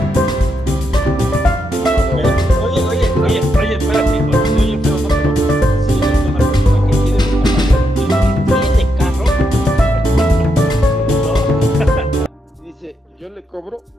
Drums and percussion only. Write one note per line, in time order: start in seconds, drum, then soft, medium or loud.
0.02 high conga medium
0.14 closed hi-hat medium
0.14 high conga medium
0.14 low conga medium
0.28 cross-stick medium
0.28 closed hi-hat soft
0.41 kick medium
0.41 closed hi-hat medium
0.67 closed hi-hat medium
0.67 high conga medium
0.81 closed hi-hat medium
0.93 kick medium
0.93 cross-stick medium
0.93 closed hi-hat medium
1.07 high conga medium
1.19 closed hi-hat medium
1.19 low conga medium
1.33 closed hi-hat medium
1.33 high conga medium
1.45 kick medium
1.45 closed hi-hat medium
1.45 low conga medium
1.72 closed hi-hat medium
1.85 cross-stick medium
1.85 closed hi-hat medium
1.97 kick medium
1.97 closed hi-hat medium
2.12 high conga medium
2.24 closed hi-hat medium
2.24 high conga medium
2.24 low conga medium
2.38 cross-stick medium
2.38 closed hi-hat soft
2.50 kick loud
2.50 closed hi-hat medium
2.76 closed hi-hat medium
2.76 high conga medium
2.90 closed hi-hat medium
3.02 kick medium
3.02 cross-stick medium
3.02 closed hi-hat soft
3.16 high conga medium
3.29 closed hi-hat medium
3.29 low conga medium
3.41 closed hi-hat medium
3.41 high conga medium
3.54 kick loud
3.54 closed hi-hat soft
3.54 low conga medium
3.80 closed hi-hat medium
3.94 cross-stick medium
3.94 closed hi-hat medium
4.06 kick medium
4.06 closed hi-hat medium
4.20 high conga medium
4.32 closed hi-hat medium
4.32 high conga medium
4.32 low conga medium
4.45 cross-stick medium
4.45 closed hi-hat medium
4.58 kick medium
4.58 closed hi-hat medium
4.84 closed hi-hat medium
4.84 high conga medium
4.97 closed hi-hat medium
5.09 kick medium
5.09 cross-stick medium
5.09 closed hi-hat medium
5.24 high conga medium
5.36 closed hi-hat medium
5.36 low conga medium
5.50 closed hi-hat medium
5.50 high conga medium
5.62 kick medium
5.62 closed hi-hat medium
5.62 low conga medium
5.89 closed hi-hat medium
5.89 low conga medium
6.02 cross-stick medium
6.02 closed hi-hat medium
6.14 kick medium
6.14 closed hi-hat medium
6.28 high conga medium
6.39 closed hi-hat medium
6.39 high conga medium
6.39 low conga medium
6.54 cross-stick medium
6.54 closed hi-hat medium
6.66 kick loud
6.66 closed hi-hat soft
6.92 closed hi-hat medium
6.92 high conga medium
7.06 closed hi-hat soft
7.18 kick medium
7.18 snare soft
7.44 snare medium
7.44 low conga medium
7.57 snare medium
7.57 high conga medium
7.70 kick medium
7.70 closed hi-hat soft
7.70 low conga medium
7.96 closed hi-hat medium
8.10 cross-stick medium
8.10 closed hi-hat medium
8.22 kick medium
8.22 closed hi-hat medium
8.36 high conga medium
8.48 closed hi-hat medium
8.48 high conga medium
8.48 low conga medium
8.62 cross-stick medium
8.62 closed hi-hat medium
8.74 kick loud
8.74 closed hi-hat medium
9.00 closed hi-hat medium
9.00 high conga medium
9.14 closed hi-hat medium
9.26 kick medium
9.26 cross-stick medium
9.26 closed hi-hat medium
9.41 high conga medium
9.51 closed hi-hat medium
9.51 low conga medium
9.65 closed hi-hat medium
9.65 high conga medium
9.78 kick medium
9.78 closed hi-hat medium
9.78 low conga medium
10.05 closed hi-hat medium
10.18 cross-stick medium
10.18 closed hi-hat medium
10.30 kick medium
10.30 closed hi-hat medium
10.44 high conga medium
10.56 closed hi-hat medium
10.56 high conga medium
10.56 low conga medium
10.70 cross-stick medium
10.70 closed hi-hat soft
10.83 kick medium
10.83 closed hi-hat soft
11.09 closed hi-hat medium
11.09 high conga medium
11.23 closed hi-hat medium
11.35 kick medium
11.35 cross-stick medium
11.35 closed hi-hat soft
11.50 high conga medium
11.61 closed hi-hat medium
11.61 low conga medium
11.74 closed hi-hat medium
11.74 high conga medium
11.87 kick medium
11.87 closed hi-hat soft
11.87 low conga medium
12.13 closed hi-hat medium